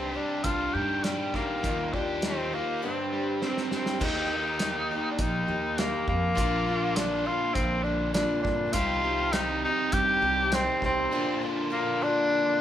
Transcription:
Already playing: upright bass C2, overdriven electric guitar C3 G4, steel-string acoustic guitar D#3 C4 D4 G4, tenor saxophone C4
0.13 overdriven electric guitar G3, steel-string acoustic guitar C4 D4 G4, tenor saxophone D4
0.44 upright bass C2, overdriven electric guitar D4, tenor saxophone F4, kick, closed hi-hat
0.74 upright bass G2, overdriven electric guitar D#3, tenor saxophone G4
1.04 steel-string acoustic guitar D#3 C4 D4 G4, tenor saxophone G3, overdriven electric guitar G3, snare, closed hi-hat
1.34 overdriven electric guitar D#3, tenor saxophone A#3, steel-string acoustic guitar C4 D4 G4, kick, snare
1.63 upright bass D#2, steel-string acoustic guitar D#3 G3 A#3 D#4 F4, kick, closed hi-hat
1.93 steel-string acoustic guitar A#3 D#4 F4, tenor saxophone D4, overdriven electric guitar G4, kick
2.21 steel-string acoustic guitar G3 A#3 D#4 F4, snare, closed hi-hat
2.26 tenor saxophone C4
2.53 steel-string acoustic guitar A#3 D#4 F4, tenor saxophone A#3
2.82 steel-string acoustic guitar G2 D3 G3 C4 D4 G4, tenor saxophone C4
3.12 overdriven electric guitar G3
3.42 steel-string acoustic guitar G3 C4 D4 G4, tenor saxophone C4, snare
3.57 snare
3.71 steel-string acoustic guitar G3 C4 D4 G4, snare
3.75 tenor saxophone C4
3.86 snare
3.99 upright bass D#2, steel-string acoustic guitar D#3 A#3 D#4 G4, kick, crash
4.04 tenor saxophone D#4
4.31 steel-string acoustic guitar A#3 D#4 G4
4.59 steel-string acoustic guitar D#3 A#3 D#4 G4, snare, closed hi-hat
4.91 steel-string acoustic guitar A#3 D#4 G4
5.11 tenor saxophone D4
5.19 upright bass A#1, tenor saxophone D#4, kick, closed hi-hat
5.47 upright bass D#2, steel-string acoustic guitar A#3 D#4 G4
5.78 steel-string acoustic guitar D#3 A#3 D#4 G4, tenor saxophone A#3, snare, closed hi-hat
6.08 upright bass F2, tenor saxophone A#3, kick
6.35 upright bass A#1, steel-string acoustic guitar A#2 F3 A#3 D4 F4, overdriven electric guitar D3, kick, closed hi-hat
6.68 steel-string acoustic guitar A#3 D4 F4
6.96 steel-string acoustic guitar A#3 D4 F4, tenor saxophone D4, snare, closed hi-hat
7.25 steel-string acoustic guitar A#3 D4 F4, tenor saxophone F4
7.55 upright bass A#1, tenor saxophone C4, kick, closed hi-hat
7.83 steel-string acoustic guitar A#3 D4 F4, tenor saxophone D4
8.14 steel-string acoustic guitar F3 A#3 D4 F4, tenor saxophone D4, snare, closed hi-hat
8.43 upright bass G2, tenor saxophone D4, kick, snare
8.73 upright bass C2, steel-string acoustic guitar C3 D#3 C4 D#4 G4, overdriven electric guitar G3, tenor saxophone F4, kick, closed hi-hat
9.03 steel-string acoustic guitar C4 D#4 G4
9.32 steel-string acoustic guitar D#3 C4 D#4 G4, tenor saxophone D#4, snare, closed hi-hat
9.65 steel-string acoustic guitar C4 D#4 G4, tenor saxophone D#4
9.92 upright bass G2, tenor saxophone G4, kick, closed hi-hat
10.22 upright bass C2, steel-string acoustic guitar C4 D#4 G4
10.52 steel-string acoustic guitar D#3 C4 D#4 G4, tenor saxophone C4, snare, closed hi-hat
10.82 upright bass C2, tenor saxophone C4, kick, snare
11.11 steel-string acoustic guitar A#2 F3 A#3 D4 F4, overdriven electric guitar D3
11.41 steel-string acoustic guitar A#3 D4 F4
11.70 steel-string acoustic guitar F3 A#3 D4 F4, tenor saxophone A#3
12.01 steel-string acoustic guitar A#3 D4 F4, tenor saxophone D4

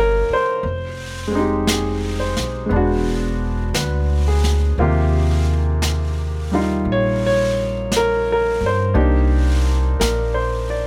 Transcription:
Already playing: upright bass G1, grand piano C3 G3 A#3 D4 D#4 F4 C#5
0.00 grand piano A#4
0.30 grand piano C5, muted upright bass stroke
0.63 upright bass F1, brush sweep
1.27 grand piano G#3 C4
1.35 grand piano D#4 G4
1.67 grand piano G#4, brush sweep, snare, hi-hat pedal
2.20 grand piano C5
2.37 upright bass B1, snare
2.66 grand piano G#3 B3
2.71 upright bass E1, grand piano D4, brush sweep
2.76 grand piano F#4
3.74 upright bass D2, grand piano B4, brush sweep, snare, hi-hat pedal
4.28 grand piano G#4
4.44 snare
4.78 upright bass D#2, grand piano C3 A#3 F4 G4, brush sweep
5.82 brush sweep, snare, hi-hat pedal
6.52 grand piano G3 D#4 F4
6.85 upright bass A#1, brush sweep
6.92 grand piano C#5
7.26 grand piano C#5
7.92 brush sweep, snare, hi-hat pedal
7.97 grand piano A#4
8.32 grand piano A#4
8.61 upright bass G2
8.66 grand piano C5
8.94 upright bass C2, grand piano A#3 D4 D#4 G4, brush sweep
10.00 upright bass A#1, grand piano A#4, brush sweep, snare, hi-hat pedal
10.34 grand piano C5
10.70 grand piano D5

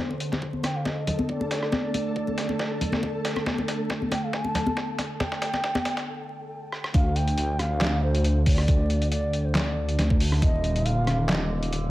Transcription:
0.00 synth drone D3 A3, synth texture A4
0.11 muted conga
0.20 closed hi-hat
0.32 snare, muted conga
0.42 kick
0.53 high conga
0.63 shakuhachi G5, cross-stick, snare, closed hi-hat, muted conga
0.76 shakuhachi F5
0.85 shakuhachi D#5, kick, snare, muted conga
1.07 closed hi-hat, low conga
1.19 muted conga, high conga
1.24 shakuhachi D#5
1.29 shakuhachi D5, kick
1.41 muted conga
1.51 shakuhachi D5, snare, closed hi-hat
1.63 cross-stick
1.72 kick, snare, muted conga, high conga
1.94 closed hi-hat, muted conga
2.16 kick
2.27 muted conga, high conga
2.38 snare, closed hi-hat
2.49 muted conga
2.59 kick, snare
2.81 closed hi-hat, muted conga, low conga
2.92 snare, high conga
3.03 kick, muted conga
3.25 snare, closed hi-hat
3.36 cross-stick, muted conga
3.46 kick, snare, high conga
3.58 muted conga
3.68 snare, closed hi-hat
3.90 kick, snare, muted conga
4.02 high conga
4.12 shakuhachi G5, snare, closed hi-hat, muted conga
4.24 shakuhachi F5
4.33 shakuhachi G#5, kick, snare
4.44 shakuhachi A5, muted conga
4.55 snare, closed hi-hat, low conga
4.66 muted conga, high conga
4.77 kick, snare
4.98 snare, closed hi-hat, muted conga
5.20 shakuhachi G5, kick, snare, muted conga, high conga
5.32 snare
5.42 snare, closed hi-hat
5.53 snare, muted conga
5.64 kick, snare
5.75 snare, muted conga, high conga
5.85 snare, closed hi-hat
5.97 snare, closed hi-hat
6.72 cross-stick
6.84 cross-stick
6.94 detuned saw bass D2, synth drone D3 A3, shakuhachi F5, kick, closed hi-hat
7.16 shakuhachi G5, closed hi-hat
7.28 closed hi-hat
7.38 detuned saw bass D2, closed hi-hat
7.59 shakuhachi F5, cross-stick, closed hi-hat
7.81 snare, clap, closed hi-hat
8.02 shakuhachi C5
8.15 closed hi-hat
8.24 closed hi-hat
8.46 shakuhachi D5, kick, open hi-hat
8.58 cross-stick
8.68 detuned saw bass D2, kick, closed hi-hat
8.90 closed hi-hat
9.02 closed hi-hat
9.11 shakuhachi D5, closed hi-hat
9.33 closed hi-hat
9.45 shakuhachi C5
9.55 shakuhachi D5, snare, clap, closed hi-hat
9.89 closed hi-hat
9.99 detuned saw bass D2, snare, closed hi-hat
10.10 kick
10.20 open hi-hat
10.32 cross-stick
10.42 detuned saw bass D#1, shakuhachi D#5, kick, closed hi-hat
10.64 closed hi-hat
10.76 closed hi-hat
10.85 detuned saw bass D#1, shakuhachi F5, closed hi-hat
11.07 cross-stick, closed hi-hat
11.29 shakuhachi D#5, snare, clap, closed hi-hat
11.63 closed hi-hat
11.73 closed hi-hat

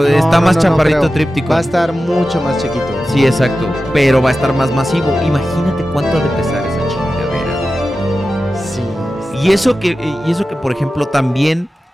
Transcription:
0.02 double bass section A#1, cello section C#4, viola section F4, violin section F5 G5
0.27 viola section A#4, violin section A#5
0.34 viola section A4, violin section A5
0.61 viola section G4, violin section G5
0.68 double bass section C2, cello section C4, viola section A4, violin section A5 A#5
0.94 viola section G4, violin section G5
1.02 timpani F2, double bass section F2, cello section C4, viola section G4, violin section G5 A5
1.38 cello section A3, viola section F4, violin section F5
1.65 cello section D4
1.72 french horn section G3, cello section C4, violin section G4 G5, flute A#4
1.85 french horn section F3, violin section F4 F5, flute A4
1.96 french horn section G3, cello section A#3, violin section G4 G5, flute A#4
2.08 double bass section F1, cello section F2, bassoon F3, french horn section F3, violin section F4 F5, flute A4, clarinet A4, cor anglais C5, viola section D5
2.25 french horn section G3, violin section G4 G5, flute A#4
2.41 bassoon F3, french horn section A3, violin section A4 A5, clarinet A4, flute C5, cor anglais C5, viola section C5
2.58 french horn section D4, violin section D5 D6, flute F5
2.75 bassoon F3, french horn section C4, clarinet A4, cor anglais C5, violin section C5 C6, flute F5
2.92 french horn section A#3, violin section A#4 A#5, flute D5
3.06 double bass section A1, cello section A2, timpani A2, bassoon F3, french horn section A3, clarinet A4, violin section A4 A5, flute C5, cor anglais C5
3.18 french horn section G3, violin section G4 G5, flute A#4
3.29 french horn section F3, violin section F4 F5, flute A4
3.40 french horn section E3, violin section E4 E5, flute G4, viola section C5
3.56 french horn section F3, violin section F4 F5, flute A4
3.72 french horn section E3, violin section E4 E5, flute G4
3.83 french horn section D3, violin section D4 D5, flute F4
3.95 french horn section E3, violin section E4 E5, flute G4
4.05 double bass section D2, french horn section D3, cello section D3, bassoon F3, violin section D4 D5, flute F4, clarinet A4, cor anglais C5, viola section D5
4.22 french horn section E3, violin section E4 E5, flute G4
4.37 french horn section F3, bassoon F3, violin section F4 F5, clarinet A4, viola section A4, flute A4, cor anglais C5
4.54 french horn section A#3, violin section A#4 A#5, flute D5
4.71 bassoon F3, french horn section A3, clarinet A4, violin section A4 A5, flute C5, cor anglais C5
4.86 french horn section G3, violin section G4 G5, flute A#4
5.03 double bass section F1, cello section F2, french horn section F3, bassoon F3, viola section F4, violin section F4 F5, clarinet A4, flute A4, cor anglais D5
5.14 french horn section E3, violin section E4 E5, flute G4
5.25 french horn section D3, violin section D4 D5, flute F4
5.35 french horn section C3, violin section C4 C5, flute E4, viola section A4
5.51 french horn section D3, violin section D4 D5, flute F4
5.68 viola section D5
6.00 double bass section E1, cello section E2, french horn section E3, bassoon G3, violin section E4 E5, flute G4, clarinet A4, cor anglais C#5, viola section C#5
6.15 french horn section G3, violin section G4 G5, flute A#4
6.31 double bass section E1, cello section E2, french horn section A3, violin section A4 A5, viola section C#5, flute C#5
6.47 french horn section D4, violin section D5 D6, flute F5
6.63 double bass section E1, cello section E2, french horn section C#4, viola section A4, violin section C#5 C#6, flute E5
6.79 french horn section A#3, violin section A#4 A#5, flute D5
6.95 double bass section F1, cello section F2, bassoon F3, french horn section A3, violin section A4 A5, viola section D5, flute D5, cor anglais D5
7.12 french horn section A#3, violin section A#4 A#5, flute D5
7.28 double bass section F1, cello section F2, french horn section C4, violin section C5 C6, flute E5
7.45 french horn section F4, violin section F5 F6, flute A5
7.61 double bass section F1, cello section F2, french horn section E4, viola section C5, violin section E5 E6, flute G5
7.78 french horn section D4, violin section D5 D6, flute F5
7.93 double bass section G1, cello section G2, french horn section A#3, clarinet G4, violin section A#4 A#5, viola section A#4, flute D5
8.18 french horn section A3, violin section A4 A5, flute C5
8.27 double bass section G1, cello section G2, french horn section G3, violin section G4 G5, flute A#4, viola section C5
8.51 french horn section F3, violin section F4 F5, flute A4
8.60 double bass section G1, cello section G2, french horn section E3, violin section E4 E5, flute G4, viola section A#4
8.86 french horn section D3, violin section D4 D5, flute F4
8.94 double bass section A1, cello section A2, french horn section C#3, bassoon E3, violin section C#4 C#5, flute E4, clarinet E4, viola section A4, cor anglais E5
9.29 double bass section A1, cello section A2
9.64 double bass section A1, cello section A2
9.81 clarinet E4
9.90 clarinet D4
9.97 bassoon D3, clarinet F4, cor anglais F5, flute A5
10.23 clarinet A#4
10.32 clarinet A4, cor anglais E5
10.57 clarinet G4
10.64 clarinet F4, cor anglais D5, flute A#5
10.89 clarinet G4
10.97 bassoon C#3, clarinet A4, flute A5
11.24 clarinet G4
11.31 flute E5

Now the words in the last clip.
No, Está no, más no, chaparrito creo. Tripticon. Va a estar mucho más chiquito. Sí, exacto. Pero va a estar más masivo. Imagínate cuánto ha de pesar esa chingadera. Sí. Y eso que, y eso que, por ejemplo, también,